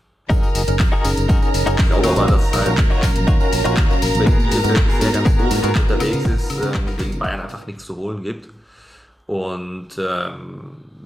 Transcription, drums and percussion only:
0.30 kick loud
0.30 closed hi-hat medium
0.30 tambourine soft
0.30 tambourine medium
0.43 tambourine soft
0.55 open hi-hat loud
0.55 tambourine medium
0.67 closed hi-hat medium
0.67 tambourine soft
0.79 kick loud
0.79 clap loud
0.79 closed hi-hat medium
0.79 tambourine medium
0.79 tambourine soft
0.79 high woodblock medium
0.92 tambourine soft
1.05 open hi-hat loud
1.05 tambourine medium
1.17 closed hi-hat medium
1.17 tambourine soft
1.29 kick loud
1.29 closed hi-hat medium
1.29 tambourine medium
1.29 tambourine soft
1.42 tambourine soft
1.54 open hi-hat loud
1.54 tambourine medium
1.67 closed hi-hat medium
1.67 tambourine soft
1.78 kick loud
1.78 clap loud
1.78 closed hi-hat medium
1.78 tambourine medium
1.78 tambourine soft
1.91 tambourine soft
2.04 open hi-hat loud
2.04 tambourine medium
2.04 high woodblock medium
2.16 closed hi-hat medium
2.16 tambourine soft
2.28 kick loud
2.28 closed hi-hat medium
2.28 tambourine medium
2.28 tambourine soft
2.41 tambourine soft
2.53 open hi-hat loud
2.53 tambourine loud
2.53 tambourine medium
2.53 high woodblock medium
2.66 closed hi-hat medium
2.66 tambourine soft
2.78 kick loud
2.78 clap loud
2.78 closed hi-hat medium
2.78 tambourine soft
2.78 tambourine medium
2.78 high woodblock medium
2.90 tambourine soft
3.02 kick medium
3.02 clap medium
3.02 open hi-hat loud
3.02 tambourine medium
3.02 tambourine loud
3.16 closed hi-hat medium
3.16 tambourine soft
3.28 kick loud
3.28 closed hi-hat medium
3.28 tambourine medium
3.28 tambourine soft
3.40 tambourine soft
3.52 open hi-hat loud
3.52 tambourine medium
3.65 closed hi-hat medium
3.65 tambourine soft
3.77 kick loud
3.77 clap loud
3.77 closed hi-hat medium
3.77 tambourine medium
3.77 tambourine soft
3.90 tambourine soft
4.02 open hi-hat loud
4.02 tambourine loud
4.02 tambourine medium
4.14 closed hi-hat medium
4.14 tambourine soft
4.26 kick loud
4.26 closed hi-hat medium
4.26 tambourine medium
4.26 tambourine soft
4.40 tambourine soft
4.52 open hi-hat loud
4.52 tambourine medium
4.64 closed hi-hat medium
4.64 tambourine soft
4.76 kick loud
4.76 clap loud
4.76 closed hi-hat medium
4.76 tambourine medium
4.76 tambourine soft
4.76 high woodblock medium
4.89 tambourine soft
5.01 open hi-hat loud
5.01 tambourine medium
5.14 closed hi-hat medium
5.14 tambourine soft
5.26 kick loud
5.26 closed hi-hat medium
5.26 tambourine soft
5.26 tambourine medium
5.39 tambourine soft
5.51 open hi-hat loud
5.51 tambourine loud
5.51 tambourine medium
5.63 closed hi-hat medium
5.63 tambourine soft
5.75 kick loud
5.75 clap loud
5.75 closed hi-hat medium
5.75 tambourine medium
5.75 tambourine soft
5.89 tambourine soft
6.00 open hi-hat loud
6.00 tambourine medium
6.00 high woodblock medium
6.13 closed hi-hat medium
6.13 tambourine soft
6.25 kick loud
6.25 closed hi-hat soft
6.25 tambourine soft
6.38 tambourine soft
6.50 open hi-hat loud
6.50 tambourine medium
6.50 high woodblock medium
6.63 closed hi-hat medium
6.63 tambourine soft
6.74 kick loud
6.74 clap loud
6.74 closed hi-hat medium
6.74 tambourine medium
6.74 tambourine soft
6.74 high woodblock medium
6.86 open hi-hat medium
6.86 tambourine soft
6.99 kick medium
6.99 clap medium
6.99 open hi-hat loud
6.99 tambourine medium
7.12 closed hi-hat medium
7.12 tambourine soft
7.24 kick loud
7.24 closed hi-hat soft
7.24 tambourine medium
7.24 tambourine soft
7.37 tambourine soft
7.49 open hi-hat loud
7.49 tambourine medium
7.62 closed hi-hat medium
7.62 tambourine soft
7.74 kick loud
7.74 clap loud
7.74 closed hi-hat medium
7.74 tambourine medium
7.74 tambourine soft
7.87 tambourine soft
7.99 open hi-hat loud
7.99 tambourine medium
7.99 tambourine loud
8.11 closed hi-hat medium
8.11 tambourine soft

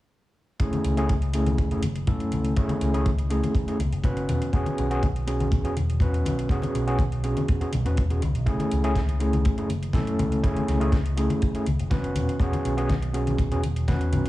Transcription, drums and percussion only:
0.60 kick medium
0.60 closed hi-hat medium
0.73 closed hi-hat soft
0.73 high conga medium
0.84 closed hi-hat medium
0.97 closed hi-hat soft
1.09 kick loud
1.09 closed hi-hat medium
1.09 high conga medium
1.22 closed hi-hat soft
1.34 closed hi-hat medium
1.46 closed hi-hat soft
1.46 high conga medium
1.58 kick loud
1.58 closed hi-hat medium
1.71 closed hi-hat soft
1.83 closed hi-hat medium
1.83 high conga medium
1.96 closed hi-hat soft
2.07 kick loud
2.07 closed hi-hat medium
2.07 low conga medium
2.20 closed hi-hat soft
2.32 closed hi-hat medium
2.32 high conga medium
2.45 closed hi-hat soft
2.57 kick loud
2.57 closed hi-hat medium
2.69 closed hi-hat soft
2.69 high conga medium
2.81 closed hi-hat medium
2.94 closed hi-hat soft
3.06 kick loud
3.06 closed hi-hat medium
3.06 high conga medium
3.18 closed hi-hat soft
3.30 closed hi-hat medium
3.43 closed hi-hat soft
3.43 high conga medium
3.55 kick loud
3.55 closed hi-hat medium
3.68 closed hi-hat soft
3.80 closed hi-hat medium
3.80 high conga medium
3.93 closed hi-hat soft
4.04 kick loud
4.04 closed hi-hat medium
4.04 low conga medium
4.17 closed hi-hat soft
4.29 closed hi-hat medium
4.29 high conga loud
4.42 closed hi-hat soft
4.53 kick loud
4.53 closed hi-hat medium
4.66 closed hi-hat soft
4.66 high conga medium
4.78 closed hi-hat medium
4.91 closed hi-hat soft
5.03 kick loud
5.03 closed hi-hat medium
5.03 high conga medium
5.16 closed hi-hat soft
5.28 closed hi-hat medium
5.40 closed hi-hat soft
5.40 high conga medium
5.52 kick loud
5.52 closed hi-hat medium
5.65 closed hi-hat soft
5.76 closed hi-hat medium
5.76 high conga medium
5.90 closed hi-hat soft
6.00 kick loud
6.00 closed hi-hat medium
6.00 low conga medium
6.14 closed hi-hat soft
6.26 closed hi-hat medium
6.26 high conga medium
6.39 closed hi-hat soft
6.49 kick loud
6.49 closed hi-hat medium
6.62 closed hi-hat soft
6.62 high conga medium
6.62 low conga medium
6.75 closed hi-hat medium
6.88 closed hi-hat soft
6.99 kick loud
6.99 closed hi-hat medium
6.99 high conga medium
7.12 closed hi-hat soft
7.24 closed hi-hat medium
7.37 closed hi-hat soft
7.37 high conga medium
7.48 kick loud
7.48 closed hi-hat medium
7.61 closed hi-hat soft
7.72 closed hi-hat medium
7.72 high conga medium
7.72 low conga medium
7.86 closed hi-hat soft
7.97 kick loud
7.97 closed hi-hat medium
7.97 low conga medium
8.10 closed hi-hat soft
8.22 closed hi-hat medium
8.22 high conga medium
8.35 closed hi-hat soft
8.47 kick medium
8.47 closed hi-hat medium
8.60 closed hi-hat soft
8.60 high conga medium
8.71 closed hi-hat medium
8.84 closed hi-hat soft
8.96 kick loud
8.96 snare loud
8.96 closed hi-hat medium
8.96 high conga medium
9.09 closed hi-hat soft
9.20 closed hi-hat medium
9.33 closed hi-hat soft
9.33 high conga medium
9.45 kick loud
9.45 closed hi-hat medium
9.58 closed hi-hat soft
9.69 closed hi-hat medium
9.69 high conga medium
9.83 closed hi-hat soft
9.93 kick loud
9.93 snare loud
9.93 closed hi-hat medium
9.93 low conga medium
10.07 closed hi-hat soft
10.19 closed hi-hat medium
10.19 high conga medium
10.32 closed hi-hat soft
10.44 kick loud
10.44 closed hi-hat medium
10.57 closed hi-hat soft
10.57 high conga medium
10.68 snare medium
10.68 closed hi-hat medium
10.81 closed hi-hat soft
10.92 kick loud
10.92 snare loud
10.92 closed hi-hat medium
10.92 high conga medium
11.06 closed hi-hat soft
11.17 closed hi-hat medium
11.30 closed hi-hat soft
11.30 high conga medium
11.42 kick medium
11.42 closed hi-hat medium
11.55 closed hi-hat soft
11.66 closed hi-hat medium
11.66 high conga medium
11.80 closed hi-hat soft
11.91 kick loud
11.91 snare loud
11.91 closed hi-hat medium
11.91 low conga medium
12.04 closed hi-hat soft
12.15 closed hi-hat medium
12.15 high conga medium
12.29 closed hi-hat soft
12.40 kick loud
12.40 closed hi-hat medium
12.53 closed hi-hat soft
12.53 high conga medium
12.65 closed hi-hat medium
12.78 closed hi-hat soft
12.89 kick medium
12.89 snare loud
12.89 closed hi-hat medium
12.89 high conga medium
13.02 closed hi-hat soft
13.14 closed hi-hat medium
13.27 closed hi-hat soft
13.27 high conga medium
13.38 kick loud
13.38 closed hi-hat medium
13.52 closed hi-hat soft
13.63 closed hi-hat medium
13.63 high conga medium
13.76 closed hi-hat soft
13.88 kick medium
13.88 snare loud
13.88 closed hi-hat medium
13.88 low conga medium
14.01 closed hi-hat soft
14.13 closed hi-hat medium
14.13 high conga medium

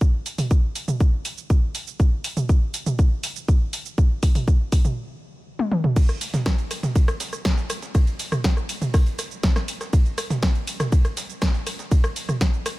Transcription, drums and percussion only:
0.01 kick loud
0.01 shaker soft
0.26 open hi-hat loud
0.26 shaker medium
0.38 mid tom medium
0.38 open hi-hat medium
0.38 shaker soft
0.51 kick loud
0.51 shaker soft
0.76 open hi-hat loud
0.76 shaker medium
0.88 mid tom medium
0.88 shaker soft
1.00 kick loud
1.00 shaker soft
1.25 open hi-hat loud
1.25 shaker medium
1.38 shaker soft
1.50 kick loud
1.50 shaker soft
1.75 open hi-hat loud
1.75 shaker medium
1.87 shaker soft
2.00 kick loud
2.00 shaker soft
2.24 open hi-hat loud
2.24 shaker medium
2.37 mid tom medium
2.37 shaker soft
2.49 kick loud
2.49 shaker soft
2.74 open hi-hat loud
2.74 shaker medium
2.86 mid tom medium
2.86 shaker soft
2.99 kick loud
2.99 shaker soft
3.23 open hi-hat loud
3.23 shaker medium
3.36 shaker soft
3.48 kick loud
3.48 shaker soft
3.73 open hi-hat loud
3.73 shaker medium
3.86 shaker soft
3.98 kick loud
3.98 shaker soft
4.23 kick loud
4.23 open hi-hat loud
4.23 shaker medium
4.35 mid tom medium
4.35 open hi-hat medium
4.35 shaker soft
4.47 kick loud
4.47 shaker soft
4.72 kick loud
4.72 open hi-hat loud
4.72 shaker medium
4.85 mid tom medium
4.85 shaker soft
5.59 high tom medium
5.71 mid tom medium
5.84 mid tom medium
5.96 kick loud
5.96 ride medium
5.96 crash loud
5.96 shaker soft
6.09 cross-stick soft
6.09 shaker soft
6.21 open hi-hat loud
6.21 ride medium
6.21 shaker medium
6.34 snare medium
6.34 mid tom medium
6.34 shaker soft
6.46 kick loud
6.46 cross-stick medium
6.46 snare loud
6.46 ride medium
6.46 shaker soft
6.58 ride soft
6.58 shaker soft
6.71 cross-stick medium
6.71 open hi-hat loud
6.71 ride medium
6.71 shaker medium
6.83 snare soft
6.83 mid tom medium
6.83 shaker soft
6.96 kick loud
6.96 ride medium
6.96 shaker soft
7.08 cross-stick medium
7.08 ride soft
7.08 shaker soft
7.20 snare soft
7.20 open hi-hat loud
7.20 ride medium
7.20 shaker medium
7.33 cross-stick medium
7.33 shaker soft
7.45 kick loud
7.45 snare loud
7.45 ride medium
7.45 shaker soft
7.58 snare soft
7.58 shaker soft
7.70 cross-stick medium
7.70 open hi-hat loud
7.70 ride medium
7.70 shaker medium
7.82 snare soft
7.82 shaker soft
7.95 kick loud
7.95 cross-stick soft
7.95 ride medium
7.95 shaker soft
8.07 ride soft
8.07 shaker soft
8.19 open hi-hat loud
8.19 ride medium
8.19 shaker medium
8.32 cross-stick medium
8.32 mid tom medium
8.32 shaker soft
8.44 kick loud
8.44 snare loud
8.44 ride medium
8.44 shaker soft
8.57 cross-stick medium
8.57 shaker soft
8.69 open hi-hat loud
8.69 ride medium
8.69 shaker medium
8.82 mid tom medium
8.82 ride soft
8.82 shaker soft
8.94 kick loud
8.94 cross-stick medium
8.94 open hi-hat medium
8.94 shaker soft
9.06 ride soft
9.06 shaker soft
9.19 cross-stick medium
9.19 open hi-hat loud
9.19 ride medium
9.19 shaker medium
9.31 shaker soft
9.43 kick loud
9.43 snare loud
9.43 ride medium
9.43 shaker soft
9.56 cross-stick medium
9.56 snare soft
9.56 shaker soft
9.68 open hi-hat loud
9.68 ride medium
9.68 shaker medium
9.81 cross-stick soft
9.81 snare soft
9.81 shaker soft
9.93 kick loud
9.93 ride medium
9.93 shaker soft
10.06 shaker soft
10.18 cross-stick medium
10.18 open hi-hat loud
10.18 ride medium
10.18 shaker medium
10.30 snare soft
10.30 mid tom medium
10.30 shaker soft
10.43 kick loud
10.43 cross-stick medium
10.43 snare loud
10.43 ride medium
10.43 shaker soft
10.55 ride soft
10.55 shaker soft
10.67 open hi-hat loud
10.67 ride medium
10.67 shaker medium
10.80 cross-stick medium
10.80 snare soft
10.80 mid tom medium
10.80 shaker soft
10.92 kick loud
10.92 ride medium
10.92 shaker soft
11.05 cross-stick medium
11.05 ride soft
11.05 shaker soft
11.17 snare soft
11.17 open hi-hat loud
11.17 ride medium
11.17 shaker medium
11.29 shaker soft
11.42 kick loud
11.42 cross-stick medium
11.42 snare loud
11.42 ride medium
11.42 shaker soft
11.54 snare soft
11.54 shaker soft
11.67 cross-stick medium
11.67 open hi-hat loud
11.67 ride medium
11.67 shaker medium
11.79 snare soft
11.79 shaker soft
11.91 kick loud
11.91 ride medium
11.91 shaker soft
12.04 cross-stick medium
12.04 ride soft
12.04 shaker soft
12.16 open hi-hat loud
12.16 ride medium
12.16 shaker medium
12.29 cross-stick medium
12.29 mid tom medium
12.29 shaker soft
12.41 kick loud
12.41 snare loud
12.41 ride medium
12.41 shaker soft
12.54 shaker soft
12.66 cross-stick medium
12.66 open hi-hat loud
12.66 ride medium
12.66 shaker medium

